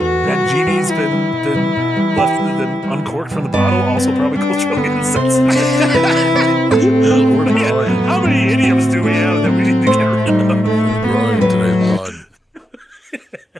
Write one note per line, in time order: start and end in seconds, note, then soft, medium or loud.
0.00 0.22 E2 soft
0.00 0.92 F#4 medium
0.24 0.43 E3 soft
0.24 0.43 G3 soft
0.46 0.66 E3 soft
0.67 1.07 E3 soft
0.67 1.07 G3 soft
0.90 3.08 E4 soft
1.11 1.30 E3 soft
1.11 1.31 G3 soft
1.32 1.67 B2 soft
1.55 1.74 E3 soft
1.55 1.74 G3 soft
1.76 1.96 B2 soft
1.96 2.15 E3 soft
1.96 2.15 G3 soft
2.17 2.38 E3 soft
2.17 3.49 G4 medium
2.39 2.79 E3 soft
2.39 2.79 G3 soft
2.82 3.04 E3 soft
2.82 3.04 G3 soft
3.06 3.44 B2 soft
3.31 3.51 E3 soft
3.31 3.51 G3 soft
3.54 5.11 G2 medium
3.54 3.99 B3 medium
3.54 5.11 D5 medium
3.97 4.60 B3 soft
3.97 4.36 C4 medium
4.36 4.99 G3 soft
4.36 4.79 D4 medium
4.76 5.15 D3 soft
4.76 5.18 B3 medium
5.16 6.69 C3 medium
5.16 5.57 C4 medium
5.16 5.92 C5 medium
5.55 6.18 C4 soft
5.55 5.96 D4 medium
5.94 6.57 E3 soft
5.94 6.72 E4 medium
5.94 6.69 B4 medium
6.34 6.72 C4 soft
6.71 8.22 A2 medium
6.71 7.51 C4 medium
6.71 8.60 A4 medium
7.10 7.72 C4 soft
7.48 8.10 A3 soft
7.48 7.90 A3 medium
7.86 8.49 F#3 soft
7.86 8.27 B3 medium
8.25 9.84 A2 soft
8.25 9.04 C4 medium
8.63 9.28 C4 soft
8.63 9.83 F#4 medium
9.03 9.71 A3 soft
9.03 9.48 D4 medium
9.44 9.87 F#3 soft
9.44 9.89 C4 medium
9.87 11.38 A2 medium
9.87 10.30 A3 medium
9.87 11.37 C5 medium
10.27 10.65 G3 medium
10.27 10.88 D#4 medium
10.65 11.06 A3 medium
10.65 11.27 A3 soft
11.03 11.64 B3 soft
11.03 11.43 B3 medium
11.41 11.98 A2 medium
11.41 11.98 F#3 medium
11.41 11.98 B4 medium
11.81 11.98 D#4 soft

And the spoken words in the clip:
that genie's been been left then uncorked from the bottle. Also, probably culturally insensitive. We're, we're Man, growing. How many idioms do we have that we need to get rid of? We're growing in today's pod.